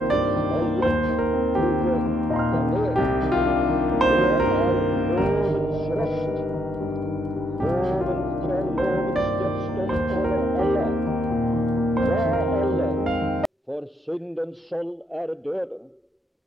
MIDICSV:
0, 0, Header, 1, 2, 480
1, 0, Start_track
1, 0, Key_signature, -3, "minor"
1, 0, Tempo, 734394
1, 556, Time_signature, 3, 2, 24, 8
1, 1036, Tempo, 710059
1, 2956, Tempo, 790514
1, 3916, Tempo, 816327
1, 4876, Tempo, 766284
1, 5836, Tempo, 714286
1, 8713, End_track
2, 0, Start_track
2, 0, Title_t, "Grand piano"
2, 0, Program_c, 0, 0
2, 0, Control_c, 0, 64, 127
2, 0, Note_on_c, 0, 36, 54
2, 0, Note_on_c, 0, 51, 39
2, 0, Note_on_c, 0, 58, 40
2, 0, Note_on_c, 0, 60, 46
2, 0, Note_on_c, 0, 65, 71
2, 0, Note_on_c, 0, 67, 77
2, 0, Note_on_c, 0, 72, 85
2, 66, Note_on_c, 0, 74, 97
2, 71, Note_off_c, 0, 72, 0
2, 78, Note_on_c, 0, 43, 42
2, 175, Note_off_c, 0, 51, 0
2, 236, Note_on_c, 0, 51, 38
2, 333, Note_off_c, 0, 43, 0
2, 401, Note_off_c, 0, 58, 0
2, 401, Note_on_c, 0, 58, 42
2, 491, Note_off_c, 0, 51, 0
2, 529, Note_off_c, 0, 36, 0
2, 538, Note_on_c, 0, 72, 80
2, 550, Note_off_c, 0, 74, 0
2, 556, Note_on_c, 0, 39, 57
2, 558, Note_off_c, 0, 58, 0
2, 568, Control_c, 0, 64, 0
2, 573, Note_off_c, 0, 60, 0
2, 573, Note_off_c, 0, 67, 0
2, 574, Note_off_c, 0, 65, 0
2, 658, Control_c, 0, 64, 127
2, 712, Note_on_c, 0, 51, 40
2, 775, Note_on_c, 0, 70, 73
2, 788, Note_off_c, 0, 72, 0
2, 872, Note_on_c, 0, 60, 44
2, 970, Note_off_c, 0, 51, 0
2, 1014, Note_on_c, 0, 67, 77
2, 1025, Note_off_c, 0, 70, 0
2, 1030, Note_on_c, 0, 51, 44
2, 1132, Note_off_c, 0, 60, 0
2, 1190, Note_on_c, 0, 58, 49
2, 1291, Note_off_c, 0, 51, 0
2, 1358, Note_on_c, 0, 51, 48
2, 1448, Note_off_c, 0, 58, 0
2, 1518, Note_on_c, 0, 46, 55
2, 1521, Note_on_c, 0, 75, 45
2, 1543, Note_on_c, 0, 82, 45
2, 1560, Note_on_c, 0, 84, 46
2, 1581, Note_on_c, 0, 89, 46
2, 1610, Note_off_c, 0, 51, 0
2, 1670, Note_on_c, 0, 51, 48
2, 1740, Note_off_c, 0, 67, 0
2, 1769, Note_off_c, 0, 46, 0
2, 1824, Note_on_c, 0, 58, 45
2, 1925, Note_off_c, 0, 51, 0
2, 1962, Note_off_c, 0, 39, 0
2, 1963, Note_on_c, 0, 67, 91
2, 1965, Note_off_c, 0, 75, 0
2, 1976, Note_off_c, 0, 82, 0
2, 1980, Note_on_c, 0, 36, 68
2, 1985, Note_off_c, 0, 84, 0
2, 1986, Note_off_c, 0, 58, 0
2, 1995, Note_off_c, 0, 89, 0
2, 2001, Control_c, 0, 64, 0
2, 2119, Control_c, 0, 64, 127
2, 2144, Note_on_c, 0, 51, 48
2, 2207, Note_on_c, 0, 65, 94
2, 2214, Note_off_c, 0, 67, 0
2, 2300, Note_on_c, 0, 62, 53
2, 2399, Note_off_c, 0, 51, 0
2, 2454, Note_on_c, 0, 51, 52
2, 2559, Note_off_c, 0, 62, 0
2, 2614, Note_on_c, 0, 58, 49
2, 2674, Note_on_c, 0, 72, 103
2, 2698, Note_off_c, 0, 65, 0
2, 2718, Note_off_c, 0, 51, 0
2, 2781, Note_on_c, 0, 51, 47
2, 2883, Note_off_c, 0, 58, 0
2, 2937, Note_on_c, 0, 70, 93
2, 2939, Note_off_c, 0, 72, 0
2, 2953, Note_on_c, 0, 43, 53
2, 3043, Note_off_c, 0, 51, 0
2, 3105, Note_on_c, 0, 51, 42
2, 3202, Note_off_c, 0, 43, 0
2, 3262, Note_on_c, 0, 58, 42
2, 3362, Note_off_c, 0, 51, 0
2, 3401, Note_off_c, 0, 36, 0
2, 3402, Note_off_c, 0, 70, 0
2, 3411, Note_on_c, 0, 70, 79
2, 3424, Note_on_c, 0, 31, 47
2, 3426, Note_off_c, 0, 58, 0
2, 3442, Control_c, 0, 64, 0
2, 3554, Control_c, 0, 64, 127
2, 3596, Note_on_c, 0, 51, 38
2, 3748, Note_on_c, 0, 63, 37
2, 3853, Note_off_c, 0, 51, 0
2, 3902, Note_on_c, 0, 71, 50
2, 3907, Note_off_c, 0, 70, 0
2, 3914, Note_on_c, 0, 51, 36
2, 4007, Note_off_c, 0, 63, 0
2, 4070, Note_on_c, 0, 55, 35
2, 4166, Note_off_c, 0, 51, 0
2, 4227, Note_on_c, 0, 51, 39
2, 4324, Note_off_c, 0, 55, 0
2, 4384, Note_on_c, 0, 43, 37
2, 4484, Note_off_c, 0, 51, 0
2, 4541, Note_on_c, 0, 51, 30
2, 4626, Note_off_c, 0, 71, 0
2, 4647, Note_off_c, 0, 43, 0
2, 4708, Note_on_c, 0, 55, 31
2, 4807, Note_off_c, 0, 51, 0
2, 4850, Note_off_c, 0, 31, 0
2, 4853, Note_on_c, 0, 67, 69
2, 4869, Note_on_c, 0, 36, 41
2, 4872, Note_off_c, 0, 55, 0
2, 4887, Control_c, 0, 64, 0
2, 4984, Control_c, 0, 64, 127
2, 5045, Note_on_c, 0, 51, 34
2, 5107, Note_on_c, 0, 65, 61
2, 5112, Note_off_c, 0, 67, 0
2, 5206, Note_on_c, 0, 62, 34
2, 5303, Note_off_c, 0, 51, 0
2, 5372, Note_on_c, 0, 51, 36
2, 5459, Note_off_c, 0, 62, 0
2, 5531, Note_on_c, 0, 58, 35
2, 5589, Note_on_c, 0, 72, 73
2, 5591, Note_off_c, 0, 65, 0
2, 5618, Note_off_c, 0, 51, 0
2, 5682, Note_on_c, 0, 51, 42
2, 5777, Note_off_c, 0, 58, 0
2, 5827, Note_on_c, 0, 74, 88
2, 5831, Note_off_c, 0, 72, 0
2, 5843, Note_on_c, 0, 43, 42
2, 5940, Note_off_c, 0, 51, 0
2, 6016, Note_on_c, 0, 51, 39
2, 6110, Note_off_c, 0, 43, 0
2, 6182, Note_on_c, 0, 58, 41
2, 6274, Note_off_c, 0, 51, 0
2, 6300, Note_off_c, 0, 36, 0
2, 6320, Note_on_c, 0, 72, 73
2, 6326, Note_off_c, 0, 74, 0
2, 6336, Note_off_c, 0, 58, 0
2, 6342, Note_on_c, 0, 39, 50
2, 6343, Control_c, 0, 64, 0
2, 6431, Control_c, 0, 64, 127
2, 6493, Note_on_c, 0, 51, 42
2, 6556, Note_on_c, 0, 70, 72
2, 6557, Note_off_c, 0, 72, 0
2, 6644, Note_on_c, 0, 60, 46
2, 6736, Note_off_c, 0, 51, 0
2, 6789, Note_on_c, 0, 67, 69
2, 6792, Note_off_c, 0, 70, 0
2, 6804, Note_on_c, 0, 51, 39
2, 6892, Note_off_c, 0, 60, 0
2, 6953, Note_on_c, 0, 58, 47
2, 7050, Note_off_c, 0, 51, 0
2, 7110, Note_on_c, 0, 51, 49
2, 7200, Note_off_c, 0, 58, 0
2, 7269, Note_on_c, 0, 46, 48
2, 7355, Note_off_c, 0, 51, 0
2, 7424, Note_on_c, 0, 51, 43
2, 7493, Note_off_c, 0, 67, 0
2, 7516, Note_off_c, 0, 46, 0
2, 7580, Note_on_c, 0, 58, 43
2, 7678, Note_off_c, 0, 51, 0
2, 7715, Note_on_c, 0, 72, 72
2, 7718, Note_off_c, 0, 39, 0
2, 7737, Note_on_c, 0, 41, 49
2, 7741, Note_off_c, 0, 58, 0
2, 7750, Control_c, 0, 64, 0
2, 7842, Control_c, 0, 64, 127
2, 7905, Note_on_c, 0, 51, 42
2, 7959, Note_on_c, 0, 70, 72
2, 7971, Note_off_c, 0, 72, 0
2, 8058, Note_on_c, 0, 60, 45
2, 8162, Note_off_c, 0, 51, 0
2, 8224, Note_on_c, 0, 51, 37
2, 8320, Note_off_c, 0, 60, 0
2, 8391, Note_on_c, 0, 56, 41
2, 8451, Note_on_c, 0, 77, 77
2, 8457, Note_off_c, 0, 70, 0
2, 8484, Note_off_c, 0, 51, 0
2, 8552, Note_on_c, 0, 51, 37
2, 8651, Note_off_c, 0, 56, 0
2, 8688, Note_off_c, 0, 41, 0
2, 8707, Note_off_c, 0, 77, 0
2, 8713, Note_off_c, 0, 51, 0
2, 8713, End_track
0, 0, End_of_file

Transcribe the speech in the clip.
skal jeg hugge dem ned. Det er lovens røst. Loven, det er lovens dødsdom over alle ja, alle, for syndens sold er døden.